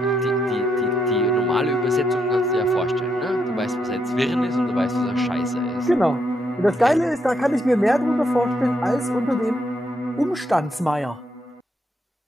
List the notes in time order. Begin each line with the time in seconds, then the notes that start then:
Already playing: B2 G4
0.49 F#4
3.43 B3
3.53 A3
3.64 B3
7.16 B2 B3